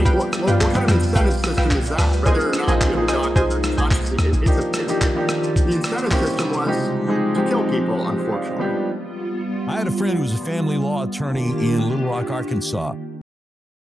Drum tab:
HH |--------------o-|----------------|----------------|----------------|
SH |xxxxxxxxxxxxxxxx|xxxxx-xxxxxxxxxx|xxxxx-xxxxxxxxxx|----------------|
CP |----x-------x---|----x-------x---|----x-------x---|----------------|
SD |--r---r---rr--r-|--r---r---r---r-|--r---r---r---r-|----------------|
T2 |-----o----------|----------------|----------------|----------------|
BD |o---o---o---o---|o---o---o---o---|o---o---o---o---|----------------|

HH |----------------|----------------|
SH |----------------|----------------|
CP |----------------|----------------|
SD |----------------|----------------|
T2 |----------------|----------------|
BD |----------------|----------------|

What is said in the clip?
you, what, what, kind of incentive system is that? Whether or not, you know, the doctors are consciously, it, it's a, it's, it's, the incentive system was to kill people, unfortunately. I had a friend who was a family law attorney in Little Rock, Arkansas.